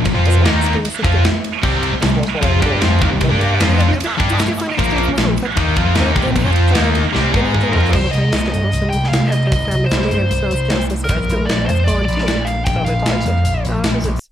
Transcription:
<<
  \new Staff \with { instrumentName = "Lead electric guitar" } { \time 4/4 \key c \minor \tempo 4 = 152 r1 | r1 | r1 | r1 |
r2. r8 bes'8 | c''8 ees''4 ees''4 g''8 f''8 ees''8 | ees''4 c''2~ c''8 r8 | bes'4 d''8 c''8 d''8 d''4 f''8 |
g''8 f''2 r4. | }
  \new Staff \with { instrumentName = "Distorted electric guitar" } { \clef bass \time 4/4 \key c \minor <bes, f>16 <f c' f'>8. <ees bes ees'>8. r8. <f c' f'>8 r4 | <c g c'>8. r16 <c g>8 r8 <f c' f'>8 <g d' g'>8 <f c' f'>8 <ees bes>16 <c g>16 | <c g>16 <g d' g'>8. <f c' f'>8. r8. <g d' g'>8 r4 | <bes, f bes>8. r16 <bes, f>8 r8 <ees bes ees'>8 <f c' f'>8 <ees bes ees'>8 <c g>16 <bes, f>16 |
<bes, f>16 <f c' f'>8. <ees bes ees'>8. r16 <c g c'>8 <aes ees' aes'>4 <f c' f'>8 | r1 | r1 | r1 |
r1 | }
  \new Staff \with { instrumentName = "Distorted electric guitar" } { \clef bass \time 4/4 \key c \minor <bes, f>16 <f c' f'>8. <ees bes ees'>8. r8. <f c' f'>8 r4 | <c g c'>8. r16 <c g>8 r8 <f c' f'>8 <g d' g'>8 <f c' f'>8 <ees bes>16 <c g>16 | <c g>16 <g d' g'>8. <f c' f'>8. r8. <g d' g'>8 r4 | <bes, f bes>8. r16 <bes, f>8 r8 <ees bes ees'>8 <f c' f'>8 <ees bes ees'>8 <c g>16 <bes, f>16 |
<bes, f>16 <f c' f'>8. <ees bes ees'>8. r16 <c g c'>8 <aes ees' aes'>4 <f c' f'>8 | r1 | r1 | r1 |
r1 | }
  \new Staff \with { instrumentName = "Picked electric bass" } { \clef bass \time 4/4 \key c \minor bes,,16 f,8. ees,8. r8. f,8 r4 | c,8. r16 c,8 r8 f,8 g,8 f,8 ees,16 c,16 | c,16 g,8. f,8. r8. g,8 r4 | bes,,8. r16 bes,,8 r8 ees,8 f,8 ees,8 c,16 bes,,16 |
bes,,16 f,8. ees,8. r16 c,8 aes,4 f,8 | c,8 c,8 c,8 g,8 c,8 c,8 c,4 | c,8 c,8 c,8 g,8 c,8 c,8 c,4 | bes,,8 bes,,8 bes,,8 f,8 bes,,8 bes,,8 bes,,4 |
bes,,8 bes,,8 bes,,8 f,8 bes,,8 bes,,8 bes,,8 bes,,8 | }
  \new DrumStaff \with { instrumentName = "Drums" } \drummode { \time 4/4 <bd cymr>8 cymr8 <cymr sn>8 cymr8 cymr8 <bd cymr>8 <cymr sn>8 cymr8 | <cymc bd>8 cymr8 <cymr sn>8 cymr8 <bd cymr>8 <bd cymr>8 <cymr sn>8 <bd cymr>8 | <bd cymr>8 cymr8 <cymr sn>8 cymr8 cymr8 <bd cymr>8 <cymr sn>8 cymr8 | <bd cymr>8 cymr8 <cymr sn>8 cymr8 <bd cymr>8 <bd cymr>8 <cymr sn>8 <bd cymr>8 |
<bd cymr>8 cymr8 <cymr sn>8 cymr8 sn8 bd8 toml8 tomfh8 | <cymc bd>8 hh8 <hh sn>16 sn16 hh8 hh8 hh16 sn16 <hh sn>8 hh8 | <hh bd>8 hh8 <hh sn>16 sn16 hh8 hh8 hh8 <hh sn>8 hh8 | <hh bd>8 hh8 <hh sn>8 hh8 hh8 hh16 sn16 <hh sn>8 hh8 |
<hh bd>8 hh8 <hh sn>8 hh8 hh8 hh8 <hh sn>8 hh8 | }
>>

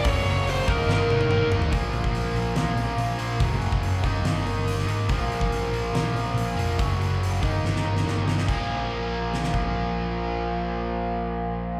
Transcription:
<<
  \new Staff \with { instrumentName = "Lead electric guitar" } { \time 4/4 \key ees \major \tempo 4 = 142 des''4 c''8 bes'8 bes'4. r8 | r1 | r1 | r1 |
r1 | r1 | r1 | }
  \new Staff \with { instrumentName = "Distorted electric guitar" } { \clef bass \time 4/4 \key ees \major <ges, des ges>8 <ges, des ges>8 <ges, des ges>8 <ees bes ees'>8 <ees bes ees'>8 <ees bes ees'>8 <ees bes ees'>8 <ees bes ees'>8 | r1 | r1 | r1 |
r1 | r1 | r1 | }
  \new Staff \with { instrumentName = "Distorted electric guitar" } { \clef bass \time 4/4 \key ees \major <ges, des ges>4. <ees bes ees'>4. <ees bes ees'>4 | <bes, f bes>2.~ <bes, f bes>8 <bes, f bes>8 | <ges, des ges>4. <ees bes ees'>2~ <ees bes ees'>8 | <bes, f bes>2.~ <bes, f bes>8 <bes, f bes>8 |
<ges, des ges>4. <ees bes ees'>2~ <ees bes ees'>8 | <bes, f bes>1~ | <bes, f bes>1 | }
  \new Staff \with { instrumentName = "Overdriven electric guitar" } { \clef bass \time 4/4 \key ees \major <ges, des ges>4. <ees bes ees'>2~ <ees bes ees'>8 | <bes, f bes>2 <bes, f bes>2 | <ges, des ges>4. <ees bes ees'>2 <ees bes ees'>8 | <bes, f bes>2 <bes, f bes>2 |
<ges, des ges>4. <ees bes ees'>2 <ees bes ees'>8 | <bes, f bes>1~ | <bes, f bes>1 | }
  \new Staff \with { instrumentName = "Picked electric bass" } { \clef bass \time 4/4 \key ees \major ges,,8 ges,,8 ges,,8 g,,8 g,,8 g,,8 g,,8 g,,8 | bes,,8 bes,,8 bes,,8 bes,,8 bes,,8 bes,,8 bes,,8 bes,,8 | ges,,8 ges,,8 ges,,8 g,,8 g,,8 g,,8 g,,8 aes,,8 | bes,,8 bes,,8 bes,,8 bes,,8 bes,,8 bes,,8 bes,,8 f,,8 |
ges,,8 ges,,8 ges,,8 g,,8 g,,8 g,,8 g,,8 g,,8 | bes,,1~ | bes,,1 | }
  \new DrumStaff \with { instrumentName = "Drums" } \drummode { \time 4/4 <hho bd>4 hho8 bd8 sn8 tommh16 tommh16 toml8 tomfh16 tomfh16 | <hho bd>8 hho16 bd16 hho8 hho8 <hho sn>8 hho8 hho8 hho8 | <hho bd>8 hho16 bd16 hho8 <hho bd>8 <hho sn>8 hho8 hho16 sn16 hho8 | <hho bd>8 hho16 bd16 hho8 hho8 <hho sn>8 hho8 hho8 hho8 |
<hho bd>8 hho8 hho8 <hho bd>8 sn16 sn8 sn16 sn8 sn16 sn16 | <cymc bd>4 r4 sn16 sn16 bd8 r4 | r4 r4 r4 r4 | }
>>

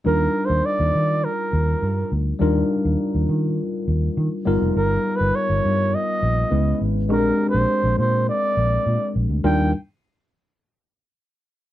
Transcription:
<<
  \new Staff \with { instrumentName = "Flugelhorn" } { \time 4/4 \key ees \major \tempo 4 = 102 \tuplet 3/2 { bes'4 c''8 } d''4 bes'4. r8 | r1 | \tuplet 3/2 { ais'4 b'8 } des''4 dis''4. r8 | \tuplet 3/2 { bes'4 c''8~ } c''8 c''8 d''4. r8 |
g''8 r2. r8 | }
  \new Staff \with { instrumentName = "Tine electric piano" } { \time 4/4 \key ees \major <g d' ees' f' bes'>1 | <g d' ees' f' bes'>2.~ <g d' ees' f' bes'>8 <g b dis' f' ais'>8~ | <g b dis' f' ais'>2. <aes ces' des' fes' ces''>4 | <aes c' d' g' a' bes'>1 |
<g d' ees' f' bes'>8 r2. r8 | }
  \new Staff \with { instrumentName = "Fingered electric bass" } { \clef bass \time 4/4 \key ees \major ees,8 r16 ees,16 r16 ees,16 ees8. r16 ees,8 g,8 d,8 | ees,8 r16 ees,16 r16 ees,16 ees8. r16 ees,8 ees16 r16 g,,16 f,,16 | g,,8 r16 g,,16 r16 g,,16 g,8. r16 ais,,8 des,8 aes,,8 | bes,,8 r16 bes,,16 r16 bes,,16 bes,8. r16 bes,,8 bes,16 r16 bes,,16 d,16 |
ees,8 r2. r8 | }
>>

